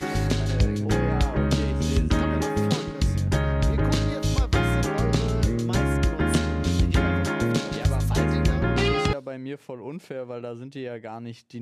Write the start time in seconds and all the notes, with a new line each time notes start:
0.00 D#3 G#3 C#4 F#4
0.15 G#1, closed hi-hat
0.30 snare, closed hi-hat
0.46 snare, closed hi-hat
0.60 G#2, kick, closed hi-hat
0.76 closed hi-hat
0.89 B1 D#3 G#3 C#4 G#4, closed hi-hat
1.21 kick, closed hi-hat
1.33 C#2 D#3 G#3 C#4 D#4
1.51 snare, closed hi-hat
1.81 D#2, open hi-hat
1.96 kick, closed hi-hat
2.10 D#2 D#3 G#3 C#4 D#4, kick, closed hi-hat
2.40 D#3 G#3 C#4 G#4, closed hi-hat
2.56 G#2, closed hi-hat
2.71 snare, closed hi-hat
2.87 muted fingered electric bass stroke
3.02 F#1, kick, closed hi-hat
3.18 closed hi-hat
3.32 C#2 D#3 G#3 C#4 D#4, closed hi-hat
3.62 kick, closed hi-hat
3.78 G#1 D#3 G#3 C#4 D#4
3.92 snare, closed hi-hat
4.23 G#1, open hi-hat
4.38 kick, closed hi-hat
4.53 A#1 D#3 G#3 C#4 F4, kick, closed hi-hat
4.83 D#3 G#3 C#4 G4, closed hi-hat
4.98 A#1, closed hi-hat
5.13 snare, closed hi-hat
5.28 closed hi-hat
5.43 A#2, kick, closed hi-hat
5.59 closed hi-hat
5.73 C#2 D#3 G#3 C#4 F4, closed hi-hat
6.03 kick, closed hi-hat
6.19 D#2 D#3 G#3 C#4 F4
6.34 snare, closed hi-hat
6.64 F2, snare, open hi-hat
6.79 kick, closed hi-hat
6.94 F2 D#3 G#3 C#4 F4, kick, closed hi-hat
7.25 D#3 G#3 C#4 F4, closed hi-hat
7.40 A#2, closed hi-hat
7.55 snare, closed hi-hat
7.71 muted fingered electric bass stroke, snare
7.85 G#1, kick, closed hi-hat
8.00 closed hi-hat
8.15 D#2 D#3 G#3 C#4 F4, closed hi-hat
8.45 C#5, kick, closed hi-hat
8.62 A#1 D#3 G#3 C#4 F4
8.76 G#4 F5, snare
8.94 G5
9.05 A#1 G#5, mid tom